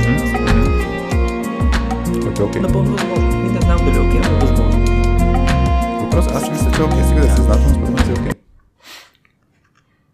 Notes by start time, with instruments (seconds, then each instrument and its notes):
Already playing: upright bass A#1, ambient pad A#3 F4 G4 C5 C#5 D#5, cello G4, synth texture A#4 A#5
0.03 handpan A#3, closed hi-hat, shaker
0.18 djembe slap, djembe bass, shaker
0.34 cello G#4, djembe tone, low woodblock, shaker
0.49 upright bass F1, handpan F3, clap, closed hi-hat, shaker
0.65 handpan C#4, kick, closed hi-hat, shaker
0.80 cello G4, djembe slap, shaker
0.98 shaker
1.11 handpan A#3, cello F4, kick, closed hi-hat, shaker
1.28 closed hi-hat, shaker
1.43 handpan G#3, cello C#4, shaker
1.60 handpan A#3, kick, djembe tone, djembe bass, shaker
1.74 upright bass A#1, clap, closed hi-hat, shaker
1.91 closed hi-hat, low woodblock, shaker
2.05 handpan F3, shaker
2.22 handpan C#4, closed hi-hat, shaker
2.36 closed hi-hat, shaker
2.53 closed hi-hat, djembe tone, shaker
2.68 upright bass C#2, handpan A#3, shaker
2.86 djembe tone, djembe bass, shaker
2.99 handpan G#3, cello F4, clap, closed hi-hat, shaker
3.16 handpan A#3, kick, closed hi-hat, shaker
3.31 upright bass A#1, djembe slap, shaker
3.48 djembe tone, shaker
3.61 upright bass F1, handpan F3, cello F4, kick, closed hi-hat, shaker
3.78 handpan C4, closed hi-hat, shaker
3.93 shaker
4.11 djembe tone, djembe bass, shaker
4.24 upright bass F1, handpan A#3, cello D#4, clap, closed hi-hat, shaker
4.37 ambient pad G#5, closed hi-hat, low woodblock
4.42 shaker
4.56 handpan G#3, shaker
4.72 handpan A#3, cello F4, ambient pad G5, closed hi-hat, shaker
4.87 closed hi-hat, shaker
5.04 closed hi-hat, shaker
5.18 handpan F3, cello F4, djembe slap, djembe bass, shaker
5.34 handpan C4, djembe tone, low woodblock, shaker
5.49 upright bass C2, clap, closed hi-hat, shaker
5.66 kick, closed hi-hat, djembe slap, shaker
5.81 handpan A#3, djembe slap, shaker
5.99 shaker
6.12 handpan G3, ambient pad C4, cello D#4, kick, closed hi-hat, shaker
6.29 handpan A#3, ambient pad G4, closed hi-hat, shaker
6.43 low woodblock, shaker
6.60 kick, djembe tone, djembe bass, shaker
6.74 upright bass C2, handpan F3, clap, closed hi-hat, shaker
6.81 ambient pad D#5
6.91 handpan C4, closed hi-hat, low woodblock, shaker
7.05 djembe slap, shaker
7.23 closed hi-hat, shaker
7.37 handpan A#3, closed hi-hat, shaker
7.54 closed hi-hat, djembe tone, shaker
7.68 upright bass D#2, handpan G3, shaker
7.85 handpan A#3, djembe tone, djembe bass, shaker
7.99 upright bass F2, clap, closed hi-hat, shaker
8.16 upright bass G1, cross-stick, closed hi-hat, djembe tone, shaker